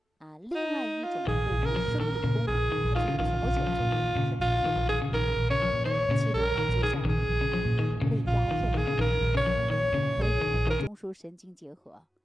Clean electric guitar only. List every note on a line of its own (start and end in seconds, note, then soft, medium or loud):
1.27 1.39 D#3 medium
1.63 1.69 C#3 medium
1.76 1.88 F3 medium
2.00 2.12 D#3 medium
2.24 2.36 C#3 medium
2.72 2.84 D#3 medium
2.96 3.03 D#3 medium
3.08 3.14 C#3 medium
3.20 3.32 D#3 medium
3.57 3.63 C#3 medium
3.67 3.79 F3 medium
3.92 4.05 D#3 medium
4.17 4.29 C#3 medium
4.65 4.78 D#3 medium
4.89 4.95 D#3 medium
5.02 5.08 C#3 medium
5.14 5.26 D#3 medium
5.51 5.56 C#3 medium
5.62 5.74 F3 medium
5.86 5.98 D#3 medium
6.11 6.23 C#3 medium
6.58 6.70 D#3 medium
6.83 6.89 D#3 medium
6.93 7.00 C#3 medium
7.05 7.17 D#3 medium
7.41 7.47 C#3 medium
7.54 7.66 F3 medium
7.79 7.91 D#3 medium
8.01 8.14 C#3 medium
8.51 8.63 D#3 medium
8.74 8.81 D#3 medium
8.87 8.93 C#3 medium
8.99 9.11 D#3 medium
9.35 9.41 C#3 medium
9.46 9.59 F3 medium
9.70 9.83 D#3 medium
9.94 10.07 C#3 medium
10.41 10.54 D#3 medium
10.67 10.73 D#3 medium
10.80 10.86 C#3 medium